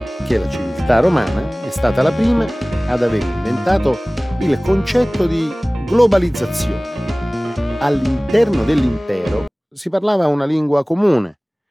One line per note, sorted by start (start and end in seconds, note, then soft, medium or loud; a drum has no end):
0.00 0.34 D#4 loud
0.05 0.25 F4 medium
0.05 0.19 G#4 medium
0.05 0.17 C#5 medium
0.05 open hi-hat medium
0.19 0.28 C2 loud
0.19 muted clean electric guitar stroke soft
0.29 0.81 C#4 loud
0.29 muted clean electric guitar stroke soft
0.29 kick loud
0.29 snare loud
0.29 closed hi-hat medium
0.42 0.55 C#2 medium
0.42 muted clean electric guitar stroke medium
0.54 0.68 D#2 loud
0.54 0.74 F4 medium
0.54 0.67 G#4 loud
0.54 0.66 C#5 loud
0.54 open hi-hat medium
0.67 0.76 D2 loud
0.67 muted clean electric guitar stroke soft
0.78 0.96 D#2 loud
0.78 1.06 C4 loud
0.78 0.99 F4 loud
0.78 0.91 G#4 medium
0.78 0.91 C#5 loud
0.78 kick loud
0.78 closed hi-hat medium
0.92 muted clean electric guitar stroke soft
1.03 1.20 D#2 medium
1.03 1.30 A#3 loud
1.03 muted clean electric guitar stroke soft
1.03 open hi-hat medium
1.16 1.26 F4 medium
1.16 1.27 G#4 medium
1.16 1.28 C#5 medium
1.27 1.44 C#2 medium
1.27 1.76 C#4 loud
1.27 1.47 F4 loud
1.27 1.40 G#4 medium
1.27 1.39 C#5 loud
1.27 kick loud
1.27 snare loud
1.27 closed hi-hat medium
1.40 muted clean electric guitar stroke soft
1.51 muted clean electric guitar stroke soft
1.51 open hi-hat medium
1.63 1.75 F4 medium
1.63 1.75 G#4 medium
1.63 1.75 C#5 medium
1.75 2.52 C#4 loud
1.75 muted clean electric guitar stroke soft
1.75 kick loud
1.75 closed hi-hat medium
1.88 1.97 C2 medium
1.88 1.98 F4 medium
1.88 1.99 G#4 medium
1.88 2.00 C#5 medium
2.00 2.09 C2 loud
2.00 2.19 F4 medium
2.00 2.13 G#4 medium
2.00 2.12 C#5 loud
2.00 open hi-hat medium
2.13 2.21 D#2 medium
2.13 muted clean electric guitar stroke soft
2.24 muted clean electric guitar stroke medium
2.24 kick loud
2.24 snare medium
2.24 closed hi-hat medium
2.37 2.45 D#3 loud
2.37 muted clean electric guitar stroke medium
2.47 3.23 D#4 loud
2.47 2.67 F4 medium
2.47 2.60 G#4 medium
2.47 2.59 C#5 medium
2.47 snare loud
2.47 open hi-hat medium
2.60 2.69 G1 medium
2.60 muted clean electric guitar stroke medium
2.60 snare loud
2.71 2.89 G#1 loud
2.71 2.91 F4 loud
2.71 2.85 A#4 loud
2.71 2.83 C5 loud
2.71 kick loud
2.71 crash medium
2.85 muted clean electric guitar stroke soft
2.96 muted clean electric guitar stroke soft
2.96 open hi-hat medium
3.08 3.17 G#1 medium
3.08 3.18 F4 medium
3.08 3.19 A#4 medium
3.08 3.20 C5 medium
3.19 3.40 F4 medium
3.19 3.72 F4 loud
3.19 3.33 A#4 medium
3.19 3.32 C5 loud
3.19 kick loud
3.19 snare loud
3.19 closed hi-hat medium
3.33 3.42 G#1 loud
3.33 muted clean electric guitar stroke medium
3.45 3.62 G#2 loud
3.45 muted clean electric guitar stroke soft
3.45 open hi-hat medium
3.57 3.67 F4 medium
3.57 3.68 A#4 medium
3.57 3.69 D#5 medium
3.69 3.86 G#2 loud
3.69 4.20 D#4 loud
3.69 muted clean electric guitar stroke soft
3.69 kick loud
3.69 closed hi-hat medium
3.80 3.90 F4 medium
3.80 3.91 A#4 medium
3.80 3.92 C5 medium
3.91 4.12 F4 medium
3.91 4.05 A#4 medium
3.91 4.04 C5 medium
3.91 open hi-hat medium
4.05 4.14 G#1 loud
4.05 muted clean electric guitar stroke medium
4.16 4.66 C4 medium
4.16 muted clean electric guitar stroke soft
4.16 kick loud
4.16 snare loud
4.16 closed hi-hat medium
4.29 4.39 A#1 loud
4.29 muted clean electric guitar stroke soft
4.41 4.50 F#1 loud
4.41 4.61 F4 loud
4.41 4.54 A#4 medium
4.41 4.53 C5 loud
4.41 open hi-hat medium
4.54 4.62 G1 loud
4.54 muted clean electric guitar stroke soft
4.64 4.83 G#1 loud
4.64 4.92 A#3 loud
4.64 4.85 F4 medium
4.64 4.77 A#4 loud
4.64 4.76 C5 loud
4.64 kick loud
4.64 closed hi-hat medium
4.77 muted clean electric guitar stroke soft
4.89 5.07 G#1 loud
4.89 5.42 G#3 loud
4.89 muted clean electric guitar stroke soft
4.89 open hi-hat medium
5.01 5.12 F4 soft
5.01 5.13 A#4 medium
5.01 5.13 C5 medium
5.13 5.31 C2 loud
5.13 5.33 F4 medium
5.13 5.27 A#4 medium
5.13 5.26 C5 loud
5.13 kick loud
5.13 snare loud
5.13 closed hi-hat medium
5.27 muted clean electric guitar stroke soft
5.38 5.64 A#3 loud
5.38 muted clean electric guitar stroke medium
5.38 open hi-hat medium
5.51 5.61 F4 medium
5.51 5.62 A#4 medium
5.51 5.63 C5 medium
5.62 5.80 A#1 loud
5.62 5.86 C4 medium
5.62 muted clean electric guitar stroke soft
5.62 kick loud
5.62 closed hi-hat medium
5.75 5.86 F4 soft
5.75 5.87 A#4 medium
5.75 5.87 C5 medium
5.87 6.04 G#1 medium
5.87 6.07 F4 medium
5.87 6.00 A#4 loud
5.87 5.99 C5 medium
5.87 open hi-hat medium
6.00 muted clean electric guitar stroke soft
6.11 muted clean electric guitar stroke soft
6.11 kick loud
6.11 snare loud
6.11 closed hi-hat medium
6.24 6.32 G#1 medium
6.24 muted clean electric guitar stroke soft
6.34 6.45 G#1 loud
6.34 7.11 D#4 loud
6.34 6.54 F4 medium
6.34 6.49 A#4 loud
6.34 6.47 C5 loud
6.34 open hi-hat medium
6.48 6.57 A1 medium
6.48 muted clean electric guitar stroke medium
6.59 6.77 A#1 loud
6.59 6.79 F4 medium
6.59 6.72 G#4 loud
6.59 6.71 C#5 loud
6.59 kick loud
6.59 closed hi-hat medium
6.82 muted clean electric guitar stroke soft
6.82 open hi-hat medium
6.96 7.05 A#1 medium
6.96 7.06 F4 medium
6.96 7.07 G#4 medium
6.96 7.07 C#5 medium
7.07 7.27 F4 medium
7.07 7.56 F4 loud
7.07 7.20 G#4 loud
7.07 7.19 C#5 medium
7.07 kick loud
7.07 snare loud
7.07 closed hi-hat medium
7.21 7.29 A#1 medium
7.21 muted clean electric guitar stroke soft
7.33 7.50 A#2 loud
7.33 muted clean electric guitar stroke soft
7.33 open hi-hat medium
7.45 7.55 F4 medium
7.45 7.56 G#4 medium
7.45 7.57 D#5 medium
7.56 7.73 A#2 loud
7.56 8.08 D#4 loud
7.56 muted clean electric guitar stroke soft
7.56 kick loud
7.56 closed hi-hat medium
7.70 7.80 F4 medium
7.70 7.81 G#4 medium
7.70 7.81 C#5 medium
7.81 8.01 F4 medium
7.81 7.94 G#4 loud
7.81 7.93 C#5 loud
7.81 open hi-hat medium
7.94 8.02 C2 loud
7.94 muted clean electric guitar stroke soft
8.05 8.56 C#4 loud
8.05 muted clean electric guitar stroke soft
8.05 kick loud
8.05 snare loud
8.05 closed hi-hat medium
8.17 8.26 C#2 loud
8.17 muted clean electric guitar stroke soft
8.29 8.42 D#2 loud
8.29 8.49 F4 loud
8.29 8.41 G#4 loud
8.29 8.40 C#5 loud
8.29 open hi-hat medium
8.41 8.50 D2 loud
8.41 muted clean electric guitar stroke medium
8.53 8.70 D#2 loud
8.53 8.80 A#3 loud
8.53 8.70 F4 loud
8.53 8.70 G#4 loud
8.53 8.71 C#5 loud
8.53 kick loud
8.53 snare loud
8.53 crash medium
8.77 8.95 D#2 loud
8.77 9.48 G#3 loud
8.77 8.95 F4 medium
8.77 8.94 G#4 loud
8.77 8.94 C#5 loud
8.77 kick loud
8.77 snare loud
9.25 9.43 D#2 loud
9.25 9.43 F4 loud
9.25 9.43 G#4 loud
9.25 9.42 C#5 medium
9.25 kick loud
9.25 snare loud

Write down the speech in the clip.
Che la civiltà romana è stata la prima ad aver inventato il concetto di globalizzazione. All'interno dell'impero si parlava una lingua comune,